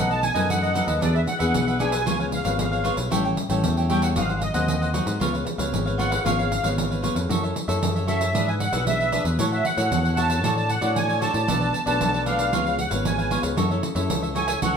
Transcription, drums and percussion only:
0.11 pandeiro soft
0.23 pandeiro medium
0.35 pandeiro medium
0.50 pandeiro medium
0.63 pandeiro soft
0.75 pandeiro medium
0.88 pandeiro medium
1.02 pandeiro medium
1.16 pandeiro soft
1.27 pandeiro medium
1.40 pandeiro medium
1.54 pandeiro medium
1.68 pandeiro soft
1.80 pandeiro medium
1.92 pandeiro medium
2.07 pandeiro medium
2.20 pandeiro soft
2.32 pandeiro medium
2.45 pandeiro medium
2.59 pandeiro medium
2.73 pandeiro soft
2.85 pandeiro medium
2.97 pandeiro medium
3.12 pandeiro medium
3.25 pandeiro soft
3.37 pandeiro medium
3.50 pandeiro medium
3.64 pandeiro medium
3.77 pandeiro soft
3.90 pandeiro medium
4.02 pandeiro medium
4.16 pandeiro medium
4.29 pandeiro soft
4.41 pandeiro medium
4.54 pandeiro medium
4.68 pandeiro medium
4.82 pandeiro soft
4.94 pandeiro medium
5.07 pandeiro medium
5.21 pandeiro medium
5.35 pandeiro soft
5.47 pandeiro medium
5.59 pandeiro medium
5.74 pandeiro medium
5.87 pandeiro soft
5.99 pandeiro medium
6.12 pandeiro medium
6.26 pandeiro medium
6.39 pandeiro soft
6.52 pandeiro medium
6.64 pandeiro medium
6.78 pandeiro medium
6.92 pandeiro soft
7.04 pandeiro medium
7.16 pandeiro medium
7.30 pandeiro medium
7.44 pandeiro soft
7.56 pandeiro medium
7.69 pandeiro medium
7.83 pandeiro medium
7.96 pandeiro soft
8.08 pandeiro medium
8.21 pandeiro medium
8.35 pandeiro medium
8.48 pandeiro soft
8.60 pandeiro medium
8.73 pandeiro medium
8.87 pandeiro medium
9.00 pandeiro soft
9.12 pandeiro medium
9.25 pandeiro medium
9.39 pandeiro medium
9.53 pandeiro soft
9.65 pandeiro medium
9.78 pandeiro medium
9.92 pandeiro medium
10.05 pandeiro soft
10.17 pandeiro medium
10.30 pandeiro medium
10.44 pandeiro medium
10.58 pandeiro soft
10.69 pandeiro medium
10.82 pandeiro medium
10.96 pandeiro medium
11.09 pandeiro soft
11.22 pandeiro medium
11.34 pandeiro medium
11.48 pandeiro medium
11.62 pandeiro soft
11.74 pandeiro medium
11.87 pandeiro medium
12.01 pandeiro medium
12.14 pandeiro soft
12.26 pandeiro medium
12.39 pandeiro medium
12.53 pandeiro medium
12.66 pandeiro soft
12.79 pandeiro medium
12.91 pandeiro medium
13.05 pandeiro medium
13.19 pandeiro soft
13.31 pandeiro medium
13.43 pandeiro medium
13.57 pandeiro medium
13.71 pandeiro soft
13.83 pandeiro medium
13.96 pandeiro medium
14.10 pandeiro medium
14.23 pandeiro soft
14.36 pandeiro medium
14.48 pandeiro medium
14.62 pandeiro medium

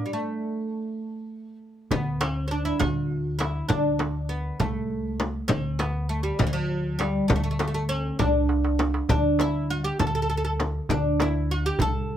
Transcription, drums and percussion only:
1.91 darbuka dum medium
1.91 frame drum medium
2.21 darbuka tek medium
2.21 frame drum medium
2.51 darbuka ka soft
2.80 frame drum medium
2.80 darbuka dum medium
3.11 darbuka ka soft
3.40 darbuka tek medium
3.40 frame drum medium
3.69 frame drum medium
3.69 darbuka dum medium
3.99 darbuka tek medium
3.99 frame drum medium
4.30 darbuka ka soft
4.60 frame drum medium
4.60 darbuka dum medium
4.90 darbuka ka soft
5.20 darbuka tek medium
5.20 frame drum medium
5.49 frame drum loud
5.49 darbuka dum medium
5.79 darbuka tek medium
5.79 frame drum medium
6.10 darbuka ka soft
6.39 frame drum medium
6.39 darbuka dum medium
6.71 darbuka ka soft
7.00 darbuka tek medium
7.00 frame drum medium
7.30 frame drum loud
7.30 darbuka dum medium
7.59 darbuka tek medium
7.59 frame drum medium
8.19 frame drum medium
8.19 darbuka dum medium
8.35 darbuka ka soft
8.49 darbuka tek medium
8.65 darbuka ka medium
8.79 darbuka tek medium
8.79 frame drum medium
8.94 darbuka ka medium
9.09 darbuka dum medium
9.09 frame drum loud
9.39 darbuka tek medium
9.39 frame drum medium
9.70 darbuka ka soft
10.00 frame drum medium
10.00 darbuka dum medium
10.30 darbuka ka soft
10.60 darbuka tek medium
10.60 frame drum medium
10.89 darbuka dum medium
10.89 frame drum medium
11.20 darbuka tek medium
11.20 frame drum medium
11.49 darbuka ka soft
11.79 darbuka dum loud
11.79 frame drum medium
12.09 darbuka ka soft

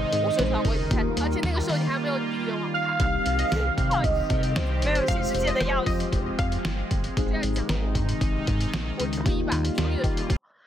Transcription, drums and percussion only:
0.13 closed hi-hat medium
0.39 snare loud
0.39 closed hi-hat medium
0.65 kick loud
0.65 open hi-hat medium
0.91 kick loud
0.91 closed hi-hat medium
1.17 closed hi-hat medium
1.43 snare loud
1.43 closed hi-hat medium
1.69 open hi-hat medium
3.00 kick loud
3.00 closed hi-hat medium
3.26 closed hi-hat medium
3.39 closed hi-hat medium
3.52 snare loud
3.52 closed hi-hat medium
3.78 kick medium
3.78 closed hi-hat medium
3.91 closed hi-hat medium
4.04 kick medium
4.04 closed hi-hat medium
4.30 kick loud
4.30 closed hi-hat medium
4.43 closed hi-hat medium
4.56 snare loud
4.56 closed hi-hat medium
4.82 closed hi-hat medium
4.95 closed hi-hat medium
5.08 kick loud
5.08 closed hi-hat medium
5.34 closed hi-hat medium
5.47 closed hi-hat medium
5.61 snare loud
5.61 closed hi-hat medium
5.86 kick medium
5.86 closed hi-hat medium
6.00 closed hi-hat medium
6.12 kick medium
6.12 closed hi-hat medium
6.39 kick loud
6.39 closed hi-hat medium
6.52 closed hi-hat medium
6.65 snare loud
6.65 closed hi-hat medium
6.91 kick loud
6.91 closed hi-hat medium
7.04 closed hi-hat medium
7.17 kick loud
7.17 closed hi-hat medium
7.43 closed hi-hat medium
7.56 closed hi-hat medium
7.69 snare loud
7.69 closed hi-hat medium
7.95 kick medium
7.95 closed hi-hat medium
8.09 closed hi-hat medium
8.21 kick medium
8.21 closed hi-hat medium
8.47 kick loud
8.47 closed hi-hat medium
8.61 closed hi-hat medium
8.74 snare loud
8.74 closed hi-hat medium
9.00 closed hi-hat medium
9.13 closed hi-hat soft
9.26 kick loud
9.26 closed hi-hat medium
9.52 closed hi-hat medium
9.65 closed hi-hat medium
9.78 snare loud
9.78 closed hi-hat medium
10.04 kick medium
10.04 closed hi-hat medium
10.17 closed hi-hat medium
10.30 kick medium
10.30 closed hi-hat medium

